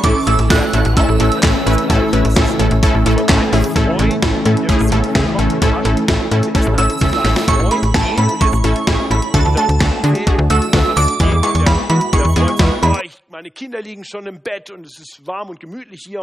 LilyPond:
<<
  \new Staff \with { instrumentName = "Synth bell" } { \time 4/4 \key a \major \tempo 4 = 129 d'''8 e'''8 fis'''4 e'''2~ | e'''2. r4 | r1 | r2 r8 e'''4. |
cis'''8 b''8 a''8 b''8 cis'''4. b''8 | a''8 a''4 r4 e'''4 d'''8~ | d'''8 cis'''8 b''8 b''8 cis'''4. b''8 | }
  \new Staff \with { instrumentName = "Synth pluck" } { \time 4/4 \key a \major <a cis' e' a'>8 <a cis' e' a'>8 <a cis' e' a'>8 <a cis' e' a'>8 <a cis' e' a'>8 <a cis' e' a'>8 <a cis' e' a'>8 <a cis' e' b'>8 | <a cis' e' a'>8 <a cis' e' b'>8 <a cis' e' a'>8 <a cis' e' a'>8 <a cis' e' a'>8 <a cis' e' a'>8 <a cis' e' a'>8 <a cis' e' gis'>8 | <a cis' e' a'>8 <a cis' e' a'>8 <a cis' e' a'>8 <a cis' e' a'>8 <a cis' e' gis'>8 <a cis' e' a'>8 <a cis' e' gis'>8 <a cis' e' a'>8 | <a cis' e' a'>8 <a cis' e' a'>8 <a cis' e' a'>8 <a cis' e' a'>8 <a cis' e' a'>8 <a cis' e' a'>8 <a cis' e' a'>8 <a cis' e' a'>8 |
<a cis' e' a'>8 <a cis' e' gis'>8 <a cis' e' a'>8 <a cis' e' a'>8 <a cis' e' a'>8 <a cis' e' a'>8 <a cis' e' gis'>8 <a cis' e' a'>8 | <a d' fis' a'>8 <a d' fis' a'>8 <a d' fis' a'>8 <a d' fis' gis'>8 <a d' fis' gis'>8 <a d' fis' a'>8 <a d' fis' a'>8 <a d' fis' a'>8 | <gis b e' gis'>8 <gis b e' gis'>8 <gis b e' gis'>8 <gis b e' fis'>8 <gis b e' gis'>8 <gis b e' gis'>8 <gis b e' b'>8 <gis b e' gis'>8 | }
  \new Staff \with { instrumentName = "String machine" } { \time 4/4 \key a \major <e a cis'>1~ | <e a cis'>1 | <e a cis'>1~ | <e a cis'>1 |
r1 | r1 | r1 | }
  \new Staff \with { instrumentName = "FM bass" } { \clef bass \time 4/4 \key a \major a,,16 r16 a,,16 a,,16 a,,16 r16 a,,16 a,,16 r16 a,,16 a,,16 r16 a,,16 r16 a,,16 r16 | a,,16 r16 a,,16 a,,16 a,,16 r16 a,,16 a,,16 r16 a,,16 a,,16 r16 a,,16 r16 a,,16 r16 | a,,16 r16 a,,16 r16 a,,16 r16 a,16 r8 a,,16 a,,16 r16 cis,16 r16 a,,16 r16 | a,,16 r16 a,,16 r16 a,,16 r16 a,16 r8 a,,16 a,,16 r16 cis,16 r16 a,,16 r16 |
a,,16 a,,16 r16 a,,16 a,,16 r16 a,16 r8 a,,16 a,,16 r16 a,,16 r16 a,,16 r16 | d,16 d,16 r16 d,16 d,16 r16 d16 r8 d,16 d,16 r16 d,16 r16 d,16 r16 | e,16 e,16 r16 e,16 e,16 r16 e16 r8 e,16 e,16 r16 e,16 r16 e,16 r16 | }
  \new DrumStaff \with { instrumentName = "Drums" } \drummode { \time 4/4 <hh bd>8 hh16 hh16 <hh bd sn>8 hh16 hh16 <hh bd>8 hh16 hh16 <hc hh bd sn>8 hh16 hh16 | <hh bd>8 hh16 hh16 <hh bd sn>8 hh16 hh16 <hh bd>8 hh16 hh16 <hc hh bd sn>8 hho16 hh16 | <hh bd>8 hh16 hh16 <hh bd sn>8 hh16 hh16 <hh bd>8 hh16 hh16 <hh bd sn>8 hh16 hh16 | <hh bd>8 hh16 hh16 <hh bd sn>8 hh16 hh16 <hh bd>8 hh16 hh16 <hh bd sn>16 sn16 <hh sn>16 <hh sn>16 |
<hh bd>8 hh16 hh16 <hh bd sn>8 hh16 hh16 <hh bd>8 hh16 hh16 <hh bd sn>8 hh16 hh16 | <hh bd>8 hh16 hh16 <hh bd sn>8 hh16 hh16 <hh bd>8 hh16 hh16 <hh bd sn>8 hh16 hh16 | <hh bd>8 hh16 hh16 <hh bd sn>8 hh16 hh16 <hh bd>8 hh16 hh16 <hh bd sn>8 hh16 hh16 | }
>>